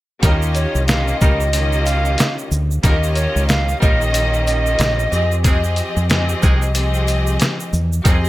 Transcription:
0.22 0.65 D#2 loud
0.22 0.83 D#3 loud
0.22 0.35 G3 loud
0.22 0.35 A#3 medium
0.22 0.84 C#4 medium
0.22 0.35 D#4 medium
0.22 0.84 F4 medium
0.22 0.84 G4 medium
0.22 0.35 A#4 loud
0.22 0.84 D#5 loud
0.22 kick loud
0.22 closed hi-hat medium
0.22 shaker medium
0.42 shaker medium
0.55 0.84 C#5 medium
0.55 closed hi-hat medium
0.55 shaker medium
0.75 1.12 C2 medium
0.75 shaker medium
0.87 1.49 D#3 loud
0.87 1.49 C#4 medium
0.87 1.49 F4 medium
0.87 1.50 G4 medium
0.87 1.50 D#5 loud
0.87 1.17 F5 medium
0.87 snare loud
0.87 closed hi-hat medium
0.87 shaker medium
1.08 shaker medium
1.21 2.15 C#2 medium
1.21 1.42 G3 loud
1.21 1.42 A#3 medium
1.21 1.42 D#4 loud
1.21 1.42 A#4 loud
1.21 1.82 D#5 medium
1.21 kick loud
1.21 shaker medium
1.40 shaker medium
1.53 2.45 D#3 loud
1.53 2.45 C#4 medium
1.53 2.45 F4 medium
1.53 2.45 G4 medium
1.53 2.45 D#5 loud
1.53 closed hi-hat loud
1.53 shaker medium
1.73 shaker soft
1.84 2.34 F5 medium
1.84 closed hi-hat medium
1.84 shaker soft
1.84 shaker medium
2.05 shaker soft
2.18 snare loud
2.18 closed hi-hat medium
2.18 shaker medium
2.39 shaker soft
2.51 2.78 D2 loud
2.51 shaker medium
2.71 shaker soft
2.83 3.26 D#2 loud
2.83 3.76 D#3 loud
2.83 2.96 G3 loud
2.83 2.96 A#3 loud
2.83 3.76 C#4 medium
2.83 2.96 D#4 medium
2.83 3.76 F4 medium
2.83 3.76 G4 medium
2.83 2.96 A#4 loud
2.83 3.76 D#5 loud
2.83 kick loud
2.83 closed hi-hat medium
2.83 shaker medium
3.03 shaker medium
3.14 3.45 C#5 medium
3.14 closed hi-hat medium
3.14 shaker medium
3.14 shaker soft
3.36 3.73 C#2 loud
3.36 shaker soft
3.48 3.78 F5 medium
3.48 snare loud
3.48 closed hi-hat medium
3.48 shaker medium
3.69 shaker medium
3.80 4.76 A#1 medium
3.80 5.12 D#3 loud
3.80 4.02 G3 loud
3.80 4.02 A#3 loud
3.80 5.12 C#4 medium
3.80 4.02 D#4 loud
3.80 5.12 F4 medium
3.80 5.10 G4 medium
3.80 4.02 A#4 loud
3.80 5.11 D#5 loud
3.80 4.43 D#5 medium
3.80 kick loud
3.80 shaker medium
4.02 shaker medium
4.14 closed hi-hat loud
4.14 shaker medium
4.34 shaker soft
4.45 5.40 D#5 medium
4.45 closed hi-hat medium
4.45 shaker soft
4.45 shaker medium
4.66 shaker soft
4.79 5.06 A#1 medium
4.79 snare loud
4.79 closed hi-hat medium
4.79 shaker medium
4.99 shaker soft
5.11 5.80 F2 loud
5.11 5.34 F3 medium
5.11 5.34 C4 medium
5.11 5.34 G4 medium
5.11 5.34 G#4 medium
5.11 5.35 D#5 loud
5.11 shaker soft
5.11 shaker medium
5.32 shaker soft
5.43 5.57 D#3 medium
5.43 6.05 F3 loud
5.43 5.57 G#3 loud
5.43 6.05 C4 medium
5.43 5.57 C4 loud
5.43 6.05 G4 medium
5.43 5.57 G#4 loud
5.43 6.06 G#4 medium
5.43 6.06 D#5 loud
5.43 kick loud
5.43 closed hi-hat medium
5.43 shaker medium
5.64 shaker soft
5.76 closed hi-hat medium
5.76 shaker medium
5.76 shaker soft
5.97 6.34 F2 medium
5.97 shaker medium
6.09 6.70 F3 loud
6.09 6.71 C4 loud
6.09 6.71 G4 medium
6.09 6.71 G#4 medium
6.09 6.71 D#5 loud
6.09 snare loud
6.09 closed hi-hat medium
6.09 shaker medium
6.29 shaker medium
6.42 7.37 C2 medium
6.42 6.63 D#3 loud
6.42 6.63 G#3 medium
6.42 6.63 C4 loud
6.42 6.63 G#4 loud
6.42 kick loud
6.42 shaker medium
6.62 shaker soft
6.74 7.66 F3 loud
6.74 7.67 C4 medium
6.74 7.67 G4 medium
6.74 7.67 G#4 medium
6.74 7.67 D#5 loud
6.74 closed hi-hat loud
6.74 shaker medium
6.94 shaker soft
7.08 closed hi-hat medium
7.08 shaker soft
7.08 shaker medium
7.27 shaker soft
7.40 snare loud
7.40 closed hi-hat medium
7.40 shaker medium
7.60 shaker soft
7.73 7.99 E2 medium
7.73 shaker soft
7.73 shaker medium
7.93 shaker soft
8.05 8.28 F2 loud
8.05 8.17 D#3 loud
8.05 8.28 F3 loud
8.05 8.17 G#3 medium
8.05 8.17 C4 loud
8.05 8.28 C4 medium
8.05 8.28 G4 medium
8.05 8.17 G#4 medium
8.05 8.28 G#4 loud
8.05 8.28 D#5 loud
8.05 kick loud
8.05 closed hi-hat medium
8.05 shaker medium
8.25 shaker medium

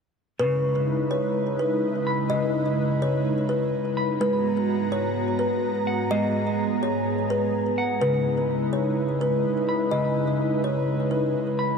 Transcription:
0.39 4.17 C#3 medium
0.39 1.83 C#3 medium
0.39 4.17 G#3 medium
0.39 4.17 D#4 medium
0.39 4.17 E4 medium
0.39 1.07 B4 loud
0.39 4.17 B4 medium
1.11 1.56 C#5 medium
1.59 1.82 B4 medium
2.07 3.49 B5 medium
2.30 3.73 C#3 medium
2.30 2.97 D#5 medium
3.02 3.47 C#5 medium
3.49 3.72 B4 medium
3.97 4.21 B5 medium
4.20 7.98 G#2 medium
4.20 5.63 G#3 medium
4.20 11.77 G#3 medium
4.20 7.98 B3 medium
4.20 6.09 F#4 medium
4.20 4.88 B4 loud
4.20 7.98 A#5 medium
4.92 5.37 C#5 medium
5.39 5.62 B4 medium
5.87 7.30 F#5 medium
6.11 7.54 G#3 medium
6.11 8.00 G#4 medium
6.11 6.78 D#5 loud
6.83 7.27 C#5 medium
7.30 7.53 B4 medium
7.78 8.02 F#5 medium
8.01 11.77 C#3 medium
8.01 9.44 C#3 medium
8.01 11.77 D#4 medium
8.01 11.77 E4 medium
8.01 8.69 B4 loud
8.01 11.77 B4 medium
8.73 9.18 C#5 medium
9.21 9.44 B4 medium
9.69 11.11 B5 medium
9.91 11.35 C#3 medium
9.91 10.59 D#5 medium
10.64 11.09 C#5 medium
11.11 11.34 B4 medium
11.59 11.77 B5 medium

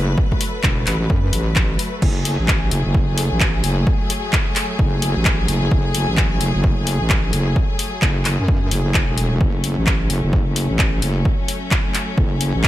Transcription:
0.00 0.16 F#1 medium
0.00 12.67 F#3 medium
0.00 12.67 A3 medium
0.00 2.01 B4 medium
0.18 kick loud
0.32 kick medium
0.41 open hi-hat loud
0.63 0.85 E1 loud
0.63 kick loud
0.63 clap loud
0.87 1.09 A1 loud
0.87 clap medium
0.87 open hi-hat loud
1.10 1.32 F#2 loud
1.10 kick loud
1.33 1.78 A1 loud
1.33 open hi-hat loud
1.56 kick loud
1.56 clap loud
1.79 open hi-hat loud
2.02 2.37 F#1 loud
2.02 9.39 G#4 medium
2.02 kick loud
2.02 crash medium
2.25 open hi-hat loud
2.40 2.70 A1 loud
2.48 kick loud
2.48 clap loud
2.71 2.83 F#1 medium
2.71 open hi-hat loud
2.86 3.30 F#1 loud
2.94 kick loud
3.18 open hi-hat loud
3.32 3.62 A1 loud
3.40 kick loud
3.40 clap loud
3.64 3.85 F#1 medium
3.64 open hi-hat loud
3.87 kick loud
4.10 open hi-hat loud
4.33 kick loud
4.33 clap loud
4.56 clap medium
4.56 open hi-hat loud
4.79 5.14 F#1 loud
4.79 kick loud
5.02 open hi-hat loud
5.16 5.47 A1 loud
5.25 kick loud
5.25 clap loud
5.48 5.70 F#1 medium
5.48 open hi-hat loud
5.71 6.06 F#1 loud
5.71 kick loud
5.95 open hi-hat loud
6.09 6.39 A1 medium
6.17 kick loud
6.17 clap loud
6.41 6.53 F#1 loud
6.41 open hi-hat loud
6.55 6.99 F#1 loud
6.64 kick loud
6.87 open hi-hat loud
7.01 7.32 A1 loud
7.10 kick loud
7.10 clap loud
7.33 7.55 F#1 loud
7.33 open hi-hat loud
7.56 kick loud
7.79 open hi-hat loud
8.02 8.37 F#1 medium
8.02 kick loud
8.02 clap loud
8.25 clap medium
8.25 open hi-hat loud
8.39 8.70 F#2 loud
8.48 kick loud
8.71 9.06 F#1 loud
8.71 open hi-hat loud
8.94 kick loud
8.94 clap loud
9.09 9.39 E1 medium
9.18 open hi-hat loud
9.41 9.76 F#1 medium
9.41 12.67 C#4 medium
9.41 kick loud
9.64 open hi-hat loud
9.78 10.08 A1 loud
9.87 kick loud
9.87 clap loud
10.10 10.22 F#1 loud
10.10 open hi-hat loud
10.24 10.68 F#1 loud
10.33 kick loud
10.56 open hi-hat loud
10.70 11.01 A1 medium
10.79 kick loud
10.79 clap loud
11.02 11.24 F#1 medium
11.02 open hi-hat loud
11.25 kick loud
11.48 open hi-hat loud
11.71 kick loud
11.71 clap loud
11.94 clap medium
11.94 open hi-hat loud
12.18 12.53 F#1 loud
12.18 kick loud
12.41 open hi-hat loud
12.55 12.67 A1 loud
12.64 kick loud
12.64 clap loud

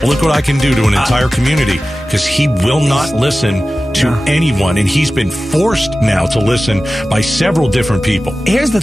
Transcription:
0.00 1.80 D#3 medium
0.00 1.78 G#3 medium
0.00 1.80 C4 medium
0.00 0.26 C5 loud
0.00 1.80 D#6 medium
0.11 0.28 G#1 loud
0.11 0.16 G#3 medium
0.11 open hi-hat loud
0.23 closed hi-hat medium
0.35 0.40 C4 loud
0.35 kick loud
0.35 clap loud
0.35 closed hi-hat medium
0.48 0.59 C4 medium
0.48 cross-stick medium
0.48 closed hi-hat soft
0.60 0.77 G#1 medium
0.60 0.64 C5 medium
0.60 open hi-hat medium
0.72 0.80 C4 loud
0.72 closed hi-hat medium
0.84 0.96 D#4 medium
0.84 kick loud
0.84 closed hi-hat medium
0.97 1.05 G#1 medium
0.97 cross-stick medium
0.97 closed hi-hat soft
1.08 1.25 G#1 loud
1.08 1.13 C4 medium
1.08 open hi-hat loud
1.21 1.25 C5 loud
1.21 kick medium
1.21 closed hi-hat medium
1.33 1.44 C4 loud
1.33 kick loud
1.33 clap loud
1.33 closed hi-hat medium
1.45 1.50 C4 medium
1.45 clap medium
1.45 closed hi-hat soft
1.57 1.74 G#1 medium
1.57 1.62 C5 loud
1.57 open hi-hat medium
1.70 1.77 C4 medium
1.70 clap loud
1.70 closed hi-hat medium
1.81 3.74 C#2 medium
1.81 8.79 C#3 medium
1.81 5.68 C#4 medium
1.81 5.68 E4 medium
1.81 5.68 G#4 medium
1.81 2.81 D#5 loud
1.81 8.79 D#6 medium
2.79 3.43 E5 medium
3.52 4.16 D#5 medium
3.77 5.69 C#2 medium
5.72 7.65 A1 medium
5.72 8.79 A3 medium
5.72 8.79 B3 medium
5.72 6.60 E5 loud
6.69 7.33 C#5 medium
7.43 8.06 B4 medium
7.67 8.79 A1 medium

